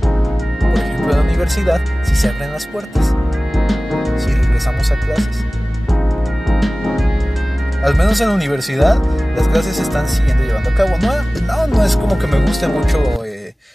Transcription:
0.02 fingered electric bass A#1, felt piano C#3 F3 G#3 C4 D#4, kick, closed hi-hat
0.25 closed hi-hat
0.39 muted trumpet A#4, closed hi-hat
0.61 felt piano C#3 F3 G#3 C4, kick, closed hi-hat
0.65 felt piano F4
0.76 snare, closed hi-hat
0.97 felt piano C3 F3 G#3 C4 D#4, closed hi-hat
1.04 felt piano C#4
1.12 fingered electric bass C2, muted trumpet G#4, kick, closed hi-hat
1.34 closed hi-hat
1.49 muted trumpet C5, closed hi-hat
1.71 muted trumpet A#4, closed hi-hat
1.86 muted trumpet A#4, closed hi-hat
2.07 fingered electric bass C#2, kick, closed hi-hat
2.22 snare, closed hi-hat
2.44 closed hi-hat
2.58 closed hi-hat
2.80 closed hi-hat
2.95 fingered electric bass C2, felt piano D#3 F#3 A#3 C4 D#4, kick, closed hi-hat
3.33 muted trumpet G#4, closed hi-hat
3.54 felt piano D#3 F#3 A#3 C4 D#4, kick, closed hi-hat
3.69 snare, closed hi-hat
3.90 felt piano D#3 F#3 A#3 C4 D#4, closed hi-hat
4.05 fingered electric bass A#1, muted trumpet F#4, closed hi-hat
4.27 kick, closed hi-hat
4.43 kick, closed hi-hat
4.65 closed hi-hat
4.78 kick, closed hi-hat
5.02 fingered electric bass G#1, closed hi-hat
5.16 fingered electric bass A#1, snare, closed hi-hat
5.37 snare, closed hi-hat
5.53 fingered electric bass A1, closed hi-hat
5.74 closed hi-hat
5.88 fingered electric bass A#1, felt piano C#3 F3 G#3 C4 D#4, kick, closed hi-hat
6.11 closed hi-hat
6.26 muted trumpet A#4, closed hi-hat
6.46 felt piano C#3 F3 G#3 C4 D#4, kick, closed hi-hat
6.62 snare, closed hi-hat
6.82 felt piano C3 F3 G#3 C4 D#4, closed hi-hat
6.88 felt piano C#4
6.98 fingered electric bass C2, muted trumpet G#4, kick, closed hi-hat
7.20 closed hi-hat
7.35 muted trumpet C5, closed hi-hat
7.57 muted trumpet A#4, closed hi-hat
7.72 muted trumpet A#4, closed hi-hat
7.94 fingered electric bass C#2, kick, closed hi-hat
8.09 snare, closed hi-hat
8.31 closed hi-hat
8.46 closed hi-hat
8.66 closed hi-hat
8.80 fingered electric bass C2, felt piano D#3 F#3 A#3 C4 D#4, kick, closed hi-hat
9.03 closed hi-hat
9.18 muted trumpet G#4, closed hi-hat
9.37 felt piano D#3 F#3 A#3 C4 D#4, kick, closed hi-hat
9.55 snare, closed hi-hat
9.76 felt piano D#3 F#3 A#3 C4 D#4, closed hi-hat
9.90 fingered electric bass A#1, muted trumpet F#4, closed hi-hat
10.13 kick, closed hi-hat
10.28 kick, closed hi-hat
10.50 closed hi-hat
10.64 kick, closed hi-hat
10.87 fingered electric bass G#1, closed hi-hat
11.01 fingered electric bass A#1, snare, closed hi-hat
11.23 closed hi-hat
11.38 fingered electric bass A1, closed hi-hat
11.59 closed hi-hat
11.72 fingered electric bass A#1, felt piano C#3 F3 G#3 C4 D#4, kick, closed hi-hat
11.96 closed hi-hat
12.11 muted trumpet A#4, closed hi-hat
12.31 felt piano C#3 F3 G#3 C4 F4, kick, closed hi-hat
12.47 snare, closed hi-hat
12.65 felt piano F3 G#3 C4 C#4 D4, closed hi-hat
12.76 felt piano D#4
12.83 fingered electric bass C2, muted trumpet G#4, kick, closed hi-hat
13.05 closed hi-hat

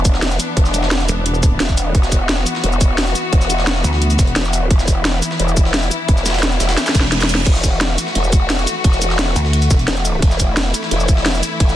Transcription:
Already playing: wobble bass E1, string section E3 B3 D4
0.05 kick, closed hi-hat, cabasa
0.14 snare
0.22 snare, closed hi-hat, open hi-hat
0.31 snare, cabasa
0.40 closed hi-hat, cabasa
0.57 wobble bass E1, kick, closed hi-hat
0.65 snare, cabasa
0.74 closed hi-hat, cabasa
0.83 snare
0.91 snare, closed hi-hat
1.00 snare, cabasa
1.08 wobble bass E1, closed hi-hat, cabasa
1.26 closed hi-hat
1.34 cabasa
1.43 kick, closed hi-hat, cabasa
1.60 wobble bass E1, snare, closed hi-hat
1.69 kick, cabasa
1.77 closed hi-hat, cabasa
1.95 wobble bass E1, string section F#4, kick, closed hi-hat
2.03 snare, cabasa
2.12 kick, closed hi-hat, cabasa
2.29 snare, closed hi-hat
2.46 closed hi-hat, cabasa
2.55 snare
2.64 wobble bass E1, closed hi-hat
2.72 cabasa
2.81 kick, closed hi-hat, cabasa
2.98 snare, closed hi-hat, open hi-hat
3.07 snare, cabasa
3.15 closed hi-hat, cabasa
3.33 wobble bass E1, kick, closed hi-hat
3.41 snare, cabasa
3.50 closed hi-hat, cabasa
3.58 snare
3.67 snare, closed hi-hat
3.76 snare
3.84 wobble bass D2, closed hi-hat, cabasa
3.93 snare
4.02 closed hi-hat
4.10 closed hi-hat, cabasa
4.19 wobble bass E1, kick, snare, closed hi-hat, cabasa
4.27 closed hi-hat
4.36 wobble bass E1, snare, closed hi-hat
4.45 cabasa
4.53 closed hi-hat, cabasa
4.70 wobble bass E1, string section E4, kick, closed hi-hat
4.79 snare, cabasa
4.88 kick, closed hi-hat, cabasa
5.05 snare, closed hi-hat
5.22 closed hi-hat, cabasa
5.31 snare
5.39 wobble bass E1, closed hi-hat
5.48 cabasa
5.57 kick, closed hi-hat, cabasa
5.65 snare
5.74 snare, closed hi-hat, open hi-hat
5.83 snare, cabasa
5.91 closed hi-hat, cabasa
6.08 wobble bass E1, kick, closed hi-hat
6.17 snare, cabasa
6.26 snare, closed hi-hat, cabasa
6.30 snare, closed hi-hat
6.34 snare, closed hi-hat
6.39 snare, closed hi-hat
6.43 snare, closed hi-hat
6.52 snare, cabasa
6.60 wobble bass E1, snare, closed hi-hat, cabasa
6.69 snare, closed hi-hat
6.77 snare, closed hi-hat, reverse cymbal
6.86 snare, closed hi-hat, cabasa
6.89 snare
6.95 wobble bass E1, kick, snare, closed hi-hat, cabasa
7.00 snare
7.03 snare
7.12 snare, closed hi-hat
7.20 snare, closed hi-hat, cabasa
7.23 snare
7.29 snare, closed hi-hat, cabasa
7.35 snare, closed hi-hat
7.46 wobble bass E1, string section A3 F#4, kick, closed hi-hat, crash, ride bell
7.55 snare, cabasa
7.64 kick, closed hi-hat, cabasa
7.81 snare, closed hi-hat, ride bell
7.98 closed hi-hat, cabasa
8.07 snare
8.15 wobble bass E1, closed hi-hat, ride bell
8.24 cabasa
8.33 kick, closed hi-hat, cabasa
8.50 snare, closed hi-hat, open hi-hat, ride bell
8.58 snare, cabasa
8.67 closed hi-hat, cabasa
8.84 wobble bass E1, kick, closed hi-hat, ride bell
8.93 snare, cabasa
9.02 closed hi-hat, cabasa
9.10 snare
9.19 snare, closed hi-hat, ride bell
9.27 snare
9.36 wobble bass D2, closed hi-hat, cabasa
9.45 snare
9.53 closed hi-hat, ride bell
9.62 closed hi-hat, cabasa
9.71 wobble bass E1, kick, snare, closed hi-hat, cabasa
9.79 closed hi-hat
9.88 wobble bass E1, snare, closed hi-hat, ride bell
9.96 cabasa
10.05 closed hi-hat, cabasa
10.22 wobble bass E1, string section E4, kick, closed hi-hat, ride bell
10.31 snare, cabasa
10.40 kick, closed hi-hat, cabasa
10.57 snare, closed hi-hat, ride bell
10.74 closed hi-hat, cabasa
10.83 snare
10.91 wobble bass E1, closed hi-hat, ride bell
11.00 cabasa
11.09 kick, closed hi-hat, cabasa
11.17 snare
11.26 snare, closed hi-hat, open hi-hat, ride bell
11.34 snare, cabasa
11.43 closed hi-hat, cabasa
11.60 wobble bass E1, kick, closed hi-hat, ride bell
11.69 snare, cabasa

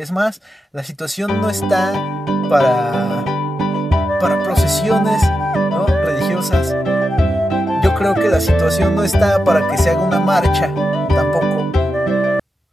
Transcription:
1.28 nylon-string guitar G2, charango G4 B4 D5 G5 B5
1.61 nylon-string guitar G3 B3 D4, charango B4 D5 G5 B5
1.78 charango B4 D5 B5
1.94 nylon-string guitar D3, charango G4 B4 D5 G5 B5
2.27 nylon-string guitar G3 B3 D4, charango B4 D5 G5 B5
2.43 charango B4 D5 B5
2.60 nylon-string guitar D3, charango G4 B4 D5 G5 B5
2.92 nylon-string guitar G3 B3 D4, charango B4 D5 G5 B5
3.10 charango B4 D5 B5
3.26 nylon-string guitar D3, charango G4 B4 D5 G5 B5
3.59 nylon-string guitar G3 B3 D4, charango B4 D5 G5 B5
3.74 charango B4 D5 B5
3.91 nylon-string guitar G2, charango G4 B4 D5 G5 B5, bansuri E5, bombo low
4.08 bansuri D5
4.24 nylon-string guitar G3 B3 D4, charango B4 D5 G5 B5, bansuri D5
4.40 charango B4 D5 B5
4.51 bansuri G5
4.57 nylon-string guitar D3, charango G4 B4 D5 G5 B5, bansuri E5, bombo low
4.89 nylon-string guitar G3 B3 D4, charango B4 D5 G5 B5, bansuri G5
5.05 charango B4 D5 B5, bansuri A5
5.22 nylon-string guitar D3, charango G4 B4 D5 G5 B5, bansuri G5, bombo low
5.39 bansuri G5
5.54 nylon-string guitar G3 B3 D4, charango B4 D5 G5 B5, bansuri D5
5.71 charango B4 D5 B5, bansuri E5
5.87 nylon-string guitar D3, charango G4 B4 D5 G5 B5, bansuri D5, bombo low
6.20 nylon-string guitar G3 B3 D4, charango B4 D5 G5 B5
6.37 charango B4 D5 B5
6.53 nylon-string guitar C3, charango E4 G4 C5 E5 G5, bansuri E5, bombo low
6.69 bansuri D5
6.85 nylon-string guitar G3 C4 E4, charango E4 C5 E5 G5, bansuri D5
7.02 charango E4 C5 G5
7.11 bansuri G5
7.18 nylon-string guitar G2, charango E4 G4 C5 E5 G5, bansuri E5, bombo low
7.50 nylon-string guitar G3 C4 E4, charango E4 C5 E5 G5, bansuri G5
7.67 charango E4 C5 G5, bansuri A5
7.83 nylon-string guitar A2, charango E4 A4 C5 E5 A5, bansuri G5, bombo low
7.99 bansuri G5
8.15 nylon-string guitar A3 C4 E4, charango E4 A4 E5 A5, bansuri D5
8.31 charango E4 A4 A5, bansuri E5, bombo low
8.47 nylon-string guitar E2, charango E4 A4 C5 E5 A5, bansuri D5, bombo low
8.80 nylon-string guitar A3 C4 E4, charango E4 A4 E5 A5, bombo rim, bombo low
8.97 charango E4 A4 A5
9.13 nylon-string guitar G2, charango G4 B4 D5 G5 B5, bansuri E5, bombo low
9.31 bansuri D5
9.46 nylon-string guitar G3 B3 D4, charango B4 D5 G5 B5, bansuri D5
9.62 charango B4 D5 B5
9.71 bansuri G5
9.78 nylon-string guitar D3, charango G4 B4 D5 G5 B5, bansuri E5, bombo low
10.11 nylon-string guitar G3 B3 D4, charango B4 D5 G5 B5, bansuri G5
10.27 charango B4 D5 B5, bansuri A5
10.43 nylon-string guitar D3, charango G4 B4 D5 G5 B5, bansuri G5, bombo low
10.76 nylon-string guitar G3 B3 D4, charango B4 D5 G5 B5, bansuri D5
10.93 charango B4 D5 B5, bansuri E5
11.09 nylon-string guitar D3, charango G4 B4 D5 G5 B5, bansuri D5, bombo low
11.41 nylon-string guitar G3 B3 D4, charango B4 D5 G5 B5
11.58 charango B4 D5 B5
11.74 nylon-string guitar C3, charango E4 G4 C5 E5 G5, bansuri E5, bombo low
11.93 bansuri D5
12.06 nylon-string guitar G3 C4 E4, charango E4 C5 E5 G5, bansuri D5
12.24 charango E4 C5 G5

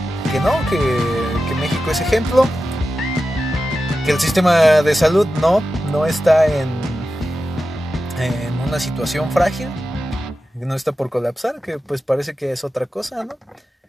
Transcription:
Already playing: picked electric bass G1
0.08 overdriven electric guitar G2 D3 G3
0.25 picked electric bass G1, overdriven electric guitar G2 D3, lead electric guitar G4, snare, clap, open hi-hat
0.30 overdriven electric guitar G3
0.45 picked electric bass G1, overdriven electric guitar G2 D3 G3, lead electric guitar A4, kick
0.62 picked electric bass G1, overdriven electric guitar G2 D3 G3, kick, open hi-hat
0.67 lead electric guitar D5
0.80 picked electric bass G1, overdriven electric guitar G2 D3 G3, kick, clap
0.98 picked electric bass G1, overdriven electric guitar G2 D3 G3, snare, clap, open hi-hat
1.16 picked electric bass D1, overdriven electric guitar G2 D3 G3
1.33 picked electric bass F1, overdriven electric guitar F2 C3 F3, kick, open hi-hat
1.38 lead electric guitar C5
1.51 overdriven electric guitar F2 C3 F3
1.57 lead electric guitar D5
1.71 picked electric bass F1, overdriven electric guitar F2 C3 F3, snare, clap, open hi-hat
1.76 lead electric guitar C5
1.89 overdriven electric guitar F2 C3 F3, kick
1.93 lead electric guitar F4
2.07 picked electric bass F1, overdriven electric guitar F2 C3 F3, kick, open hi-hat
2.25 picked electric bass F1, overdriven electric guitar F2 C3 F3, kick, clap
2.43 picked electric bass F1, overdriven electric guitar F2 C3 F3, snare, clap, open hi-hat
2.62 picked electric bass D1, overdriven electric guitar F2 C3 F3
2.79 picked electric bass C2, overdriven electric guitar C3 G3 C4, kick, open hi-hat
2.99 overdriven electric guitar C3 G3 C4, lead electric guitar C6
3.16 picked electric bass C2, overdriven electric guitar C3 G3 C4, lead electric guitar B5, snare, clap, open hi-hat
3.34 picked electric bass C2, overdriven electric guitar C3 G3 C4, kick
3.38 lead electric guitar A5
3.52 picked electric bass C2, overdriven electric guitar C3 G3 C4, lead electric guitar C6, kick, snare
3.69 overdriven electric guitar C3 G3 C4, snare, clap
3.74 picked electric bass C2, lead electric guitar A5
3.89 picked electric bass C2, overdriven electric guitar C3 G3 C4, snare, clap
3.93 lead electric guitar F#5
4.07 picked electric bass F#1, overdriven electric guitar C3 G3 C4, lead electric guitar D5, snare
4.26 picked electric bass G1, overdriven electric guitar G2 D3 G3, kick, snare, open hi-hat
4.47 picked electric bass G1
4.62 picked electric bass G1, overdriven electric guitar G2 D3 G3, snare, clap, open hi-hat
4.80 picked electric bass G1, overdriven electric guitar G2 D3 G3
4.99 picked electric bass G1, overdriven electric guitar G2 D3 G3, kick, snare, open hi-hat
5.36 picked electric bass D1, overdriven electric guitar G2 D3 G3, snare, clap, open hi-hat
5.56 picked electric bass G1, overdriven electric guitar G2 D3 G3
5.74 picked electric bass G1, overdriven electric guitar G2 D3 G3, kick, snare, open hi-hat
5.93 picked electric bass G1
6.10 picked electric bass G1, overdriven electric guitar G2, snare, clap, open hi-hat
6.14 overdriven electric guitar D3 G3
6.29 picked electric bass G1, overdriven electric guitar G2 D3
6.33 overdriven electric guitar G3
6.47 picked electric bass G1, overdriven electric guitar G2 D3 G3, kick, snare, open hi-hat
6.84 picked electric bass D1, overdriven electric guitar G2 D3 G3, snare, clap, open hi-hat
7.02 picked electric bass E1, overdriven electric guitar G2 D3 G3
7.20 picked electric bass F1, overdriven electric guitar F2 C3 F3, kick, snare, open hi-hat
7.39 picked electric bass F1
7.57 picked electric bass F1, overdriven electric guitar F2 C3 F3, snare, open hi-hat
7.74 picked electric bass F1, overdriven electric guitar F2 C3 F3
7.93 picked electric bass F1, overdriven electric guitar F2 C3 F3, kick, snare, open hi-hat
8.30 picked electric bass C2, overdriven electric guitar F2 C3 F3, snare, open hi-hat
8.47 picked electric bass B1, overdriven electric guitar F2 C3 F3
8.64 picked electric bass C2, overdriven electric guitar C3 G3 C4, kick, snare, open hi-hat
8.83 picked electric bass C2
9.02 picked electric bass C2, overdriven electric guitar C3 G3 C4, snare, open hi-hat
9.19 picked electric bass C2, overdriven electric guitar C3 G3 C4
9.38 picked electric bass C2, overdriven electric guitar C3 G3 C4, kick, snare, open hi-hat
9.74 picked electric bass G1, overdriven electric guitar C3 G3 C4, snare
9.93 picked electric bass C#2, overdriven electric guitar C3 G3 C4, floor tom
10.11 picked electric bass D1, overdriven electric guitar D2 A2 D3 A3 F#4, kick, floor tom, ride bell

